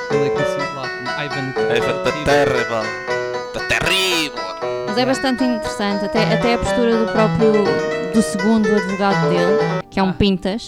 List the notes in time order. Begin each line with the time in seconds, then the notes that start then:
Already playing: B3
0.10 A2 C5
0.36 F#3 D5
0.59 E4 E5
0.83 F#4
1.06 E4 F#5
1.31 F#4 G5
1.56 A2 F#5
1.80 F#3 E5
2.06 E4 C5
2.29 F#4 A4
2.55 E4 B4
2.81 F#4 C5
3.08 B2 B4
3.34 B3
3.59 F#4
3.85 E4
4.11 B3
4.37 E4
4.62 B2
4.88 B3
5.13 F#4
5.39 D#4
5.65 B3
5.91 D#4
6.16 E3 G4 B4
6.30 D5
6.41 F#3 C5
6.65 G3 D5
6.92 F#3
7.08 F#5
7.15 E3 E5
7.39 D3 G5
7.54 E5
7.65 D#3 F#4 F#5
7.79 D#5
7.91 E5
8.15 D#5
8.39 B4
8.64 A4
8.77 B4
8.89 C5
9.10 E3 E4 B4
9.22 D3
9.35 C3 A4
9.47 D3
9.59 E3 G4
9.69 F#3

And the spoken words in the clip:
Ele é conhecido lá como Ivan o, é Ivan o da Terrível. terra, da terrível. Mas é Yeah. bastante interessante. Até, até a postura do próprio, do segundo advogado dele, que é um Ah, Pintas.